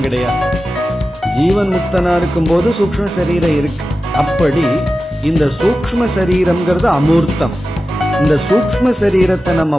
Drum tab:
HH |xxox-xoxxxox-xox|xxox-xoxxxox-xox|xxox-xoxxxox-xox|xxox-xoxxxox-xox|
SD |----o-------o---|----o-------o---|----o-------o---|----o-------o---|
BD |o---o---o---o---|o---o---o---o---|o---o---o---o---|o---o---o---o---|

HH |xxox-xoxxxox-xox|
SD |----o-------o---|
BD |o---o---o---o---|